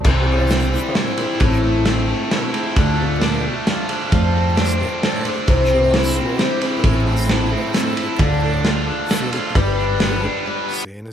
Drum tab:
CC |x-----|------|------|------|
RD |--x-xx|x-x-xx|x-x-xx|x-x-xx|
SD |--o-o-|--o-o-|--o-o-|--o-o-|
BD |o-----|o-----|o-----|o-----|

CC |------|------|------|------|
RD |x-x-xx|x-x-xx|x-x-xx|x-x---|
SD |--o-o-|--o-o-|--o-o-|--o---|
BD |o-----|o-----|o-----|o-----|